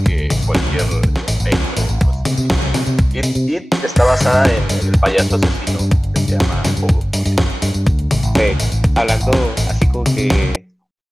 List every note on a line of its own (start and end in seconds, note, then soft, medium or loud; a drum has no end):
0.06 0.26 D2 loud
0.06 kick loud
0.06 closed hi-hat loud
0.06 tambourine soft
0.18 closed hi-hat soft
0.30 0.40 A1 medium
0.30 open hi-hat loud
0.30 high tom medium
0.30 tambourine medium
0.42 0.53 A1 loud
0.42 closed hi-hat soft
0.42 tambourine soft
0.55 0.75 D2 medium
0.55 kick loud
0.55 snare loud
0.55 closed hi-hat medium
0.55 tambourine soft
0.67 closed hi-hat soft
0.67 high tom medium
0.79 0.89 A1 medium
0.79 open hi-hat loud
0.79 tambourine medium
0.91 1.01 A1 medium
0.91 closed hi-hat soft
0.91 tambourine soft
1.03 1.14 D2 loud
1.03 kick loud
1.03 closed hi-hat medium
1.03 tambourine soft
1.16 snare soft
1.16 closed hi-hat soft
1.28 1.38 A1 loud
1.28 open hi-hat loud
1.28 tambourine medium
1.40 1.50 A1 loud
1.40 closed hi-hat soft
1.40 tambourine soft
1.52 1.62 D2 loud
1.52 kick loud
1.52 snare loud
1.52 closed hi-hat medium
1.64 closed hi-hat soft
1.76 1.87 A1 loud
1.76 open hi-hat loud
1.76 tambourine medium
1.89 1.99 A1 loud
1.89 closed hi-hat soft
1.89 tambourine soft
2.01 2.21 C2 loud
2.01 kick loud
2.01 closed hi-hat medium
2.01 tambourine soft
2.13 closed hi-hat soft
2.25 2.35 C3 medium
2.25 open hi-hat loud
2.25 high tom medium
2.25 tambourine medium
2.38 2.48 C3 loud
2.38 closed hi-hat soft
2.38 tambourine soft
2.50 2.70 C2 loud
2.50 kick loud
2.50 snare loud
2.50 closed hi-hat medium
2.62 closed hi-hat soft
2.62 high tom medium
2.74 2.84 C3 medium
2.74 snare soft
2.74 open hi-hat loud
2.74 high tom medium
2.74 tambourine medium
2.86 2.96 C3 medium
2.86 closed hi-hat soft
2.86 tambourine soft
2.99 3.19 C2 medium
2.99 kick loud
2.99 closed hi-hat medium
2.99 tambourine soft
3.11 closed hi-hat soft
3.23 3.33 C3 medium
3.23 open hi-hat loud
3.23 tambourine medium
3.35 3.45 C3 medium
3.35 closed hi-hat soft
3.35 tambourine soft
3.72 snare medium
3.96 4.16 G1 loud
3.96 kick loud
3.96 closed hi-hat loud
3.96 crash loud
3.96 tambourine soft
4.08 closed hi-hat soft
4.21 4.31 G2 medium
4.21 open hi-hat loud
4.21 high tom medium
4.21 tambourine medium
4.33 4.43 G2 loud
4.33 closed hi-hat soft
4.33 tambourine soft
4.45 4.65 G1 loud
4.45 kick loud
4.45 snare loud
4.45 closed hi-hat loud
4.57 closed hi-hat soft
4.57 high tom medium
4.69 4.79 G2 medium
4.69 open hi-hat loud
4.69 tambourine medium
4.81 4.92 G2 medium
4.81 closed hi-hat soft
4.81 tambourine soft
4.94 5.04 G1 medium
4.94 kick loud
4.94 closed hi-hat medium
4.94 tambourine soft
5.06 snare soft
5.06 closed hi-hat soft
5.18 5.28 G2 loud
5.18 open hi-hat loud
5.18 tambourine medium
5.30 5.40 G2 loud
5.30 closed hi-hat soft
5.30 tambourine soft
5.43 5.53 G1 loud
5.43 kick loud
5.43 snare loud
5.43 closed hi-hat loud
5.43 tambourine soft
5.55 closed hi-hat soft
5.67 5.77 G2 loud
5.67 open hi-hat loud
5.67 tambourine medium
5.79 5.89 G2 medium
5.79 closed hi-hat soft
5.79 tambourine soft
5.91 6.12 G1 loud
5.91 kick loud
5.91 closed hi-hat loud
5.91 tambourine soft
6.04 closed hi-hat soft
6.16 6.26 G2 medium
6.16 open hi-hat loud
6.16 high tom medium
6.16 tambourine medium
6.28 6.38 G2 loud
6.28 closed hi-hat soft
6.28 tambourine soft
6.40 6.60 G1 loud
6.40 kick loud
6.40 snare loud
6.40 closed hi-hat medium
6.52 closed hi-hat soft
6.52 high tom medium
6.64 6.75 G2 medium
6.64 snare soft
6.64 open hi-hat loud
6.64 high tom medium
6.64 tambourine medium
6.77 6.87 G2 medium
6.77 closed hi-hat soft
6.77 tambourine soft
6.89 7.09 G1 medium
6.89 kick loud
6.89 closed hi-hat loud
6.89 tambourine soft
7.01 closed hi-hat soft
7.13 7.23 G2 medium
7.13 open hi-hat loud
7.13 tambourine medium
7.25 7.36 G2 medium
7.25 open hi-hat medium
7.25 tambourine soft
7.38 7.48 G1 loud
7.38 kick loud
7.38 snare loud
7.38 closed hi-hat medium
7.50 closed hi-hat soft
7.62 7.72 G2 loud
7.62 open hi-hat loud
7.62 tambourine medium
7.74 7.84 G2 medium
7.74 closed hi-hat soft
7.74 tambourine soft
7.87 8.07 D2 loud
7.87 kick loud
7.87 closed hi-hat medium
7.87 tambourine soft
7.99 closed hi-hat soft
8.11 8.21 A1 medium
8.11 open hi-hat loud
8.11 high tom medium
8.11 tambourine medium
8.23 8.33 A1 loud
8.23 closed hi-hat soft
8.23 tambourine soft
8.35 8.55 D2 loud
8.35 kick loud
8.35 snare loud
8.35 closed hi-hat loud
8.47 closed hi-hat soft
8.47 high tom medium
8.60 8.70 A1 medium
8.60 open hi-hat loud
8.60 tambourine medium
8.72 8.82 A1 medium
8.72 closed hi-hat soft
8.72 tambourine soft
8.84 8.94 D2 medium
8.84 kick loud
8.84 closed hi-hat medium
8.84 tambourine soft
8.96 snare soft
8.96 closed hi-hat soft
9.08 9.18 A1 loud
9.08 open hi-hat loud
9.08 tambourine medium
9.21 9.31 A1 loud
9.21 closed hi-hat soft
9.21 tambourine soft
9.33 9.43 D2 loud
9.33 kick loud
9.33 snare loud
9.33 closed hi-hat medium
9.45 closed hi-hat soft
9.57 9.67 A1 loud
9.57 open hi-hat loud
9.57 tambourine medium
9.69 9.79 A1 medium
9.69 closed hi-hat soft
9.69 tambourine soft
9.82 10.02 C2 loud
9.82 kick loud
9.82 closed hi-hat medium
9.82 tambourine soft
9.94 closed hi-hat soft
10.06 10.16 C3 medium
10.06 open hi-hat loud
10.06 high tom medium
10.06 tambourine medium
10.18 10.28 C3 loud
10.18 closed hi-hat soft
10.18 tambourine soft
10.30 10.51 C2 medium
10.30 kick loud
10.30 snare loud
10.30 closed hi-hat medium
10.42 closed hi-hat soft
10.42 high tom medium